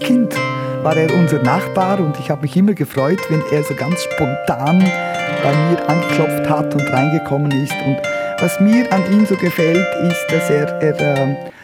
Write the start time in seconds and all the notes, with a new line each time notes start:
Already playing: D3 C5 D5 F5 G5
0.35 C3 C5
0.91 D5
1.08 A#4
1.45 C5
1.81 G4
2.97 A#4
3.18 C5
3.26 C5
3.34 C5
3.41 C5
3.48 C5
3.56 C5
3.65 C5
3.71 C5
3.79 C5
3.91 D5
4.11 F5
4.66 G5
4.80 F3 G5
4.85 F5
5.14 F5
5.19 D5
5.26 D3 F3
5.33 G3 A#3
5.39 C4
5.43 D4 F4
5.49 G4 A#4
5.53 C5
5.89 C5
6.02 F5
6.09 D3 D5
6.79 F5
6.97 G5
7.51 A#5
7.70 G3 G5
8.04 F5
8.38 D5
8.72 A#4
8.91 C5
8.97 C5
9.06 C5
9.12 C5
9.19 C5
9.25 C5
9.33 C5
9.39 C5
9.46 C5
9.58 D5
9.75 F5
10.10 D5
10.28 F3 F5
10.99 G5
11.16 A#5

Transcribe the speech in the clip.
Kind war er unser Nachbar und ich habe mich immer gefreut, wenn er so ganz spontan bei mir angeklopft hat und reingekommen ist. Und was mir an ihm so gefällt, ist, dass er, er äh,